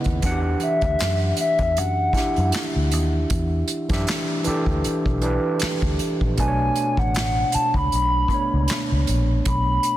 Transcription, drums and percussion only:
0, 0, Header, 1, 2, 480
1, 0, Start_track
1, 0, Tempo, 769231
1, 141, Time_signature, 4, 2, 24, 8
1, 6218, End_track
2, 0, Start_track
2, 0, Title_t, "Drums"
2, 26, Note_on_c, 9, 42, 32
2, 37, Note_on_c, 9, 36, 80
2, 89, Note_off_c, 9, 42, 0
2, 99, Note_off_c, 9, 36, 0
2, 139, Note_on_c, 9, 42, 70
2, 143, Note_on_c, 9, 36, 107
2, 202, Note_off_c, 9, 42, 0
2, 206, Note_off_c, 9, 36, 0
2, 374, Note_on_c, 9, 42, 53
2, 436, Note_off_c, 9, 42, 0
2, 508, Note_on_c, 9, 42, 30
2, 512, Note_on_c, 9, 36, 83
2, 570, Note_off_c, 9, 42, 0
2, 575, Note_off_c, 9, 36, 0
2, 618, Note_on_c, 9, 42, 52
2, 632, Note_on_c, 9, 39, 79
2, 633, Note_on_c, 9, 38, 82
2, 680, Note_off_c, 9, 42, 0
2, 694, Note_off_c, 9, 39, 0
2, 695, Note_off_c, 9, 38, 0
2, 853, Note_on_c, 9, 42, 63
2, 915, Note_off_c, 9, 42, 0
2, 989, Note_on_c, 9, 42, 33
2, 992, Note_on_c, 9, 36, 72
2, 1052, Note_off_c, 9, 42, 0
2, 1054, Note_off_c, 9, 36, 0
2, 1103, Note_on_c, 9, 42, 70
2, 1165, Note_off_c, 9, 42, 0
2, 1330, Note_on_c, 9, 36, 76
2, 1337, Note_on_c, 9, 42, 49
2, 1351, Note_on_c, 9, 38, 34
2, 1392, Note_off_c, 9, 36, 0
2, 1399, Note_off_c, 9, 42, 0
2, 1413, Note_off_c, 9, 38, 0
2, 1474, Note_on_c, 9, 42, 30
2, 1537, Note_off_c, 9, 42, 0
2, 1574, Note_on_c, 9, 42, 74
2, 1592, Note_on_c, 9, 39, 70
2, 1593, Note_on_c, 9, 38, 84
2, 1636, Note_off_c, 9, 42, 0
2, 1655, Note_off_c, 9, 39, 0
2, 1656, Note_off_c, 9, 38, 0
2, 1819, Note_on_c, 9, 42, 64
2, 1882, Note_off_c, 9, 42, 0
2, 2059, Note_on_c, 9, 42, 70
2, 2063, Note_on_c, 9, 36, 99
2, 2121, Note_off_c, 9, 42, 0
2, 2125, Note_off_c, 9, 36, 0
2, 2293, Note_on_c, 9, 42, 53
2, 2356, Note_off_c, 9, 42, 0
2, 2430, Note_on_c, 9, 42, 34
2, 2432, Note_on_c, 9, 36, 88
2, 2448, Note_on_c, 9, 38, 35
2, 2492, Note_off_c, 9, 42, 0
2, 2495, Note_off_c, 9, 36, 0
2, 2510, Note_off_c, 9, 38, 0
2, 2539, Note_on_c, 9, 42, 56
2, 2554, Note_on_c, 9, 39, 74
2, 2555, Note_on_c, 9, 38, 85
2, 2602, Note_off_c, 9, 42, 0
2, 2616, Note_off_c, 9, 39, 0
2, 2617, Note_off_c, 9, 38, 0
2, 2773, Note_on_c, 9, 42, 55
2, 2835, Note_off_c, 9, 42, 0
2, 2910, Note_on_c, 9, 36, 75
2, 2973, Note_off_c, 9, 36, 0
2, 3022, Note_on_c, 9, 42, 69
2, 3084, Note_off_c, 9, 42, 0
2, 3155, Note_on_c, 9, 36, 83
2, 3218, Note_off_c, 9, 36, 0
2, 3255, Note_on_c, 9, 42, 48
2, 3317, Note_off_c, 9, 42, 0
2, 3491, Note_on_c, 9, 42, 69
2, 3509, Note_on_c, 9, 39, 67
2, 3511, Note_on_c, 9, 38, 82
2, 3554, Note_off_c, 9, 42, 0
2, 3572, Note_off_c, 9, 39, 0
2, 3573, Note_off_c, 9, 38, 0
2, 3633, Note_on_c, 9, 36, 91
2, 3696, Note_off_c, 9, 36, 0
2, 3738, Note_on_c, 9, 42, 59
2, 3801, Note_off_c, 9, 42, 0
2, 3876, Note_on_c, 9, 36, 82
2, 3938, Note_off_c, 9, 36, 0
2, 3978, Note_on_c, 9, 42, 71
2, 3982, Note_on_c, 9, 36, 100
2, 4040, Note_off_c, 9, 42, 0
2, 4044, Note_off_c, 9, 36, 0
2, 4216, Note_on_c, 9, 42, 61
2, 4278, Note_off_c, 9, 42, 0
2, 4352, Note_on_c, 9, 36, 79
2, 4414, Note_off_c, 9, 36, 0
2, 4458, Note_on_c, 9, 42, 53
2, 4473, Note_on_c, 9, 39, 72
2, 4474, Note_on_c, 9, 38, 95
2, 4521, Note_off_c, 9, 42, 0
2, 4535, Note_off_c, 9, 39, 0
2, 4536, Note_off_c, 9, 38, 0
2, 4694, Note_on_c, 9, 42, 57
2, 4756, Note_off_c, 9, 42, 0
2, 4831, Note_on_c, 9, 36, 77
2, 4893, Note_off_c, 9, 36, 0
2, 4943, Note_on_c, 9, 42, 69
2, 5006, Note_off_c, 9, 42, 0
2, 5169, Note_on_c, 9, 36, 71
2, 5178, Note_on_c, 9, 42, 50
2, 5231, Note_off_c, 9, 36, 0
2, 5240, Note_off_c, 9, 42, 0
2, 5415, Note_on_c, 9, 42, 64
2, 5433, Note_on_c, 9, 39, 61
2, 5434, Note_on_c, 9, 38, 85
2, 5477, Note_off_c, 9, 42, 0
2, 5495, Note_off_c, 9, 39, 0
2, 5496, Note_off_c, 9, 38, 0
2, 5661, Note_on_c, 9, 42, 58
2, 5724, Note_off_c, 9, 42, 0
2, 5899, Note_on_c, 9, 42, 68
2, 5903, Note_on_c, 9, 36, 108
2, 5962, Note_off_c, 9, 42, 0
2, 5966, Note_off_c, 9, 36, 0
2, 6135, Note_on_c, 9, 42, 53
2, 6197, Note_off_c, 9, 42, 0
2, 6218, End_track
0, 0, End_of_file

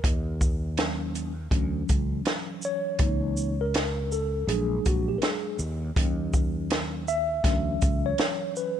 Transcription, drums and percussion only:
0, 0, Header, 1, 2, 480
1, 0, Start_track
1, 0, Tempo, 740741
1, 27, Time_signature, 4, 2, 24, 8
1, 5697, End_track
2, 0, Start_track
2, 0, Title_t, "Drums"
2, 25, Note_on_c, 9, 36, 96
2, 29, Note_on_c, 9, 42, 74
2, 90, Note_off_c, 9, 36, 0
2, 94, Note_off_c, 9, 42, 0
2, 266, Note_on_c, 9, 36, 83
2, 267, Note_on_c, 9, 82, 55
2, 330, Note_off_c, 9, 36, 0
2, 332, Note_off_c, 9, 82, 0
2, 502, Note_on_c, 9, 42, 80
2, 510, Note_on_c, 9, 38, 116
2, 567, Note_off_c, 9, 42, 0
2, 575, Note_off_c, 9, 38, 0
2, 746, Note_on_c, 9, 42, 48
2, 746, Note_on_c, 9, 82, 44
2, 811, Note_off_c, 9, 42, 0
2, 811, Note_off_c, 9, 82, 0
2, 980, Note_on_c, 9, 36, 84
2, 983, Note_on_c, 9, 42, 72
2, 1044, Note_off_c, 9, 36, 0
2, 1047, Note_off_c, 9, 42, 0
2, 1225, Note_on_c, 9, 42, 52
2, 1225, Note_on_c, 9, 82, 50
2, 1228, Note_on_c, 9, 36, 85
2, 1290, Note_off_c, 9, 42, 0
2, 1290, Note_off_c, 9, 82, 0
2, 1293, Note_off_c, 9, 36, 0
2, 1461, Note_on_c, 9, 42, 72
2, 1469, Note_on_c, 9, 38, 121
2, 1525, Note_off_c, 9, 42, 0
2, 1534, Note_off_c, 9, 38, 0
2, 1697, Note_on_c, 9, 82, 53
2, 1762, Note_off_c, 9, 82, 0
2, 1936, Note_on_c, 9, 42, 79
2, 1940, Note_on_c, 9, 36, 100
2, 2001, Note_off_c, 9, 42, 0
2, 2005, Note_off_c, 9, 36, 0
2, 2182, Note_on_c, 9, 82, 61
2, 2247, Note_off_c, 9, 82, 0
2, 2426, Note_on_c, 9, 42, 82
2, 2434, Note_on_c, 9, 38, 117
2, 2490, Note_off_c, 9, 42, 0
2, 2499, Note_off_c, 9, 38, 0
2, 2668, Note_on_c, 9, 82, 48
2, 2733, Note_off_c, 9, 82, 0
2, 2907, Note_on_c, 9, 42, 75
2, 2971, Note_off_c, 9, 42, 0
2, 3147, Note_on_c, 9, 42, 54
2, 3147, Note_on_c, 9, 82, 49
2, 3149, Note_on_c, 9, 36, 88
2, 3212, Note_off_c, 9, 42, 0
2, 3212, Note_off_c, 9, 82, 0
2, 3214, Note_off_c, 9, 36, 0
2, 3381, Note_on_c, 9, 42, 72
2, 3390, Note_on_c, 9, 38, 118
2, 3446, Note_off_c, 9, 42, 0
2, 3455, Note_off_c, 9, 38, 0
2, 3621, Note_on_c, 9, 82, 57
2, 3686, Note_off_c, 9, 82, 0
2, 3865, Note_on_c, 9, 36, 103
2, 3868, Note_on_c, 9, 42, 78
2, 3929, Note_off_c, 9, 36, 0
2, 3933, Note_off_c, 9, 42, 0
2, 4104, Note_on_c, 9, 82, 62
2, 4105, Note_on_c, 9, 36, 85
2, 4169, Note_off_c, 9, 82, 0
2, 4170, Note_off_c, 9, 36, 0
2, 4344, Note_on_c, 9, 42, 81
2, 4353, Note_on_c, 9, 38, 117
2, 4409, Note_off_c, 9, 42, 0
2, 4417, Note_off_c, 9, 38, 0
2, 4587, Note_on_c, 9, 82, 52
2, 4652, Note_off_c, 9, 82, 0
2, 4821, Note_on_c, 9, 36, 89
2, 4823, Note_on_c, 9, 42, 78
2, 4832, Note_on_c, 9, 38, 32
2, 4886, Note_off_c, 9, 36, 0
2, 4888, Note_off_c, 9, 42, 0
2, 4897, Note_off_c, 9, 38, 0
2, 5065, Note_on_c, 9, 42, 49
2, 5065, Note_on_c, 9, 82, 53
2, 5069, Note_on_c, 9, 36, 95
2, 5130, Note_off_c, 9, 42, 0
2, 5130, Note_off_c, 9, 82, 0
2, 5134, Note_off_c, 9, 36, 0
2, 5302, Note_on_c, 9, 42, 75
2, 5310, Note_on_c, 9, 38, 114
2, 5367, Note_off_c, 9, 42, 0
2, 5375, Note_off_c, 9, 38, 0
2, 5546, Note_on_c, 9, 82, 54
2, 5611, Note_off_c, 9, 82, 0
2, 5697, End_track
0, 0, End_of_file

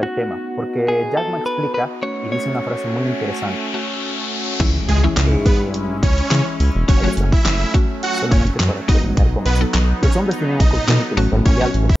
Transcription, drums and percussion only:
0, 0, Header, 1, 2, 480
1, 0, Start_track
1, 0, Key_signature, 4, "minor"
1, 0, Tempo, 571429
1, 24, Time_signature, 4, 2, 24, 8
1, 10043, End_track
2, 0, Start_track
2, 0, Title_t, "Drums"
2, 3864, Note_on_c, 9, 36, 114
2, 3864, Note_on_c, 9, 42, 95
2, 3864, Note_on_c, 9, 49, 109
2, 3948, Note_off_c, 9, 36, 0
2, 3948, Note_off_c, 9, 42, 0
2, 3948, Note_off_c, 9, 49, 0
2, 4104, Note_on_c, 9, 42, 80
2, 4188, Note_off_c, 9, 42, 0
2, 4339, Note_on_c, 9, 38, 86
2, 4343, Note_on_c, 9, 42, 89
2, 4345, Note_on_c, 9, 39, 112
2, 4423, Note_off_c, 9, 38, 0
2, 4427, Note_off_c, 9, 42, 0
2, 4429, Note_off_c, 9, 39, 0
2, 4583, Note_on_c, 9, 36, 101
2, 4585, Note_on_c, 9, 42, 72
2, 4667, Note_off_c, 9, 36, 0
2, 4669, Note_off_c, 9, 42, 0
2, 4823, Note_on_c, 9, 42, 90
2, 4907, Note_off_c, 9, 42, 0
2, 5064, Note_on_c, 9, 36, 98
2, 5066, Note_on_c, 9, 42, 93
2, 5148, Note_off_c, 9, 36, 0
2, 5150, Note_off_c, 9, 42, 0
2, 5191, Note_on_c, 9, 42, 57
2, 5275, Note_off_c, 9, 42, 0
2, 5298, Note_on_c, 9, 38, 92
2, 5303, Note_on_c, 9, 42, 103
2, 5304, Note_on_c, 9, 39, 113
2, 5382, Note_off_c, 9, 38, 0
2, 5387, Note_off_c, 9, 42, 0
2, 5388, Note_off_c, 9, 39, 0
2, 5546, Note_on_c, 9, 46, 87
2, 5630, Note_off_c, 9, 46, 0
2, 5784, Note_on_c, 9, 36, 123
2, 5784, Note_on_c, 9, 42, 99
2, 5868, Note_off_c, 9, 36, 0
2, 5868, Note_off_c, 9, 42, 0
2, 6024, Note_on_c, 9, 42, 81
2, 6108, Note_off_c, 9, 42, 0
2, 6152, Note_on_c, 9, 36, 96
2, 6236, Note_off_c, 9, 36, 0
2, 6259, Note_on_c, 9, 38, 90
2, 6264, Note_on_c, 9, 42, 91
2, 6265, Note_on_c, 9, 39, 116
2, 6343, Note_off_c, 9, 38, 0
2, 6348, Note_off_c, 9, 42, 0
2, 6349, Note_off_c, 9, 39, 0
2, 6504, Note_on_c, 9, 36, 100
2, 6505, Note_on_c, 9, 42, 72
2, 6588, Note_off_c, 9, 36, 0
2, 6589, Note_off_c, 9, 42, 0
2, 6745, Note_on_c, 9, 42, 90
2, 6829, Note_off_c, 9, 42, 0
2, 6984, Note_on_c, 9, 36, 99
2, 6988, Note_on_c, 9, 42, 88
2, 7068, Note_off_c, 9, 36, 0
2, 7072, Note_off_c, 9, 42, 0
2, 7112, Note_on_c, 9, 42, 56
2, 7196, Note_off_c, 9, 42, 0
2, 7219, Note_on_c, 9, 38, 89
2, 7225, Note_on_c, 9, 39, 115
2, 7225, Note_on_c, 9, 42, 101
2, 7303, Note_off_c, 9, 38, 0
2, 7309, Note_off_c, 9, 39, 0
2, 7309, Note_off_c, 9, 42, 0
2, 7465, Note_on_c, 9, 36, 103
2, 7466, Note_on_c, 9, 46, 91
2, 7549, Note_off_c, 9, 36, 0
2, 7550, Note_off_c, 9, 46, 0
2, 7704, Note_on_c, 9, 42, 101
2, 7705, Note_on_c, 9, 36, 115
2, 7788, Note_off_c, 9, 42, 0
2, 7789, Note_off_c, 9, 36, 0
2, 7943, Note_on_c, 9, 42, 77
2, 8027, Note_off_c, 9, 42, 0
2, 8179, Note_on_c, 9, 38, 89
2, 8184, Note_on_c, 9, 42, 93
2, 8185, Note_on_c, 9, 39, 118
2, 8263, Note_off_c, 9, 38, 0
2, 8268, Note_off_c, 9, 42, 0
2, 8269, Note_off_c, 9, 39, 0
2, 8424, Note_on_c, 9, 36, 104
2, 8426, Note_on_c, 9, 42, 74
2, 8508, Note_off_c, 9, 36, 0
2, 8510, Note_off_c, 9, 42, 0
2, 8663, Note_on_c, 9, 42, 91
2, 8747, Note_off_c, 9, 42, 0
2, 8904, Note_on_c, 9, 36, 98
2, 8906, Note_on_c, 9, 42, 88
2, 8988, Note_off_c, 9, 36, 0
2, 8990, Note_off_c, 9, 42, 0
2, 9032, Note_on_c, 9, 42, 59
2, 9116, Note_off_c, 9, 42, 0
2, 9139, Note_on_c, 9, 38, 86
2, 9145, Note_on_c, 9, 39, 115
2, 9145, Note_on_c, 9, 42, 96
2, 9223, Note_off_c, 9, 38, 0
2, 9229, Note_off_c, 9, 39, 0
2, 9229, Note_off_c, 9, 42, 0
2, 9386, Note_on_c, 9, 46, 91
2, 9470, Note_off_c, 9, 46, 0
2, 9624, Note_on_c, 9, 36, 121
2, 9624, Note_on_c, 9, 42, 100
2, 9708, Note_off_c, 9, 36, 0
2, 9708, Note_off_c, 9, 42, 0
2, 9863, Note_on_c, 9, 42, 80
2, 9947, Note_off_c, 9, 42, 0
2, 9992, Note_on_c, 9, 36, 97
2, 10043, Note_off_c, 9, 36, 0
2, 10043, End_track
0, 0, End_of_file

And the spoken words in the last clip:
el tema, porque Jack Ma explica y dice una frase muy interesante. Em, ahí está. Solamente para terminar con esto. Los hombres tienen un coeficiente intelectual muy alto,